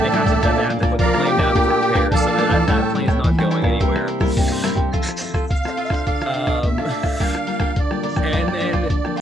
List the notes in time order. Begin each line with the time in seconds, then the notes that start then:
Already playing: A2 E3 A4 D5 E5 A5
0.00 A4 E5 G5
0.12 G3 D4 E4 A4 E5 G5, cross-stick, closed hi-hat
0.24 A2 A4 E5 G5, kick, closed hi-hat
0.41 A#2 A3 D4 F4 A#4 D5 F5 A5, kick, cross-stick, closed hi-hat
0.57 D5 F5 A5
0.69 A3 D4 F4 A#4 D5 F5 A5, closed hi-hat
0.81 A#2 A#4 D5 F5 A5, kick, cross-stick, closed hi-hat
0.98 F3 A#4 D5 F5 A#5, kick, closed hi-hat
1.13 A3 D4 F4 D5 F5 A5, cross-stick
1.25 G4 A#4 D5 F5 G5 A5, closed hi-hat
1.37 A#2, kick, cross-stick
1.54 A#2 A3 D4 F4 A#4 D5 F5 A5, kick, closed hi-hat
1.70 cross-stick
1.82 A#4 D5 F5 A5, closed hi-hat
1.95 A3 D4 F4 A#4 D5 F5 A5, kick, cross-stick, closed hi-hat
2.11 A#2 F3 A4 D5 F5 A5, kick, closed hi-hat
2.26 D5 F5 A5, closed hi-hat
2.38 A3 D4 F4 A#4 D5 F5 A5, cross-stick, closed hi-hat
2.49 E3 D5 F5 A5, kick, closed hi-hat
2.67 A2 G3 C#4 E4 A4 C#5 G5, kick, cross-stick, closed hi-hat
2.82 A4 C#5 G5
2.94 G3 C#4 E4 A4 C#5 G5, closed hi-hat
3.06 A2 E4 A4 C#5 G5, kick, cross-stick
3.24 E3, kick, closed hi-hat
3.38 G3 C#4 E4 A4 C#5 G5, cross-stick
3.50 E4 A4 C#5 G5, closed hi-hat
3.62 A#2, kick, cross-stick
3.80 C3 G3 A#3 E4 A#4 C5 E5, kick, closed hi-hat
3.96 cross-stick
4.07 E4 A#4 C5 E5, closed hi-hat
4.20 G3 A#3 E4 A#4 C5 E5, kick, cross-stick
4.37 G2 C3, kick, closed hi-hat
4.51 A#4 C5 E5
4.63 G3 A#3 E4 A#4 C5 E5, cross-stick, closed hi-hat
4.75 C3 A#4 C5 E5, kick, closed hi-hat
4.93 F3 C4 E4 F4 A4 C5 E5, kick, closed hi-hat
5.09 cross-stick
5.20 C4 E4 F4 A4 C5 E5, closed hi-hat
5.33 F4 A4 C5 E5, kick, cross-stick
5.50 C3 F5, kick, closed hi-hat
5.65 C4 E4 A4 C5 E5, cross-stick
5.77 F4 A4 C5 E5, closed hi-hat
5.90 D4 F4 A4 C5 E5, kick, cross-stick
6.06 D3 D4 A4 D5 F5, kick, closed hi-hat
6.22 A4 D5 F5, cross-stick, closed hi-hat
6.34 D4 F4 A4, closed hi-hat
6.47 D4 A4 D5 F5, kick, cross-stick, closed hi-hat
6.63 A2 E5, kick, closed hi-hat
6.78 D4 F4 A4 D5 F5, cross-stick
6.90 D4 A4 D5 F5, closed hi-hat
7.03 A4 D5 F5, kick, cross-stick
7.20 D3 G3 A#3 D4 F4 A#4 D5 F5 G5, kick, closed hi-hat
7.35 cross-stick
7.47 G3 A#3 D4 F4 A#4 D5 G5, closed hi-hat
7.59 D4 A#4 D5 G5, kick, cross-stick, closed hi-hat
7.76 D3 D5, kick, closed hi-hat
7.91 G3 A#3 F4 A#4 D5 G5, cross-stick
8.03 D4 A#4 D5 G5, closed hi-hat
8.16 F3 A#3 D4 A#4 D5 G5, kick, cross-stick
8.33 G2 F4 A#4 D5 G5, kick, closed hi-hat
8.47 A#4 D5 G5, cross-stick
8.60 F3 A#3 D4, closed hi-hat
8.73 F4 A#4 D5 G5, kick, cross-stick, closed hi-hat
8.90 D3, kick, closed hi-hat
9.04 F3 A#3 D4 A#4 D5 G5, cross-stick
9.16 F4 A#4 D5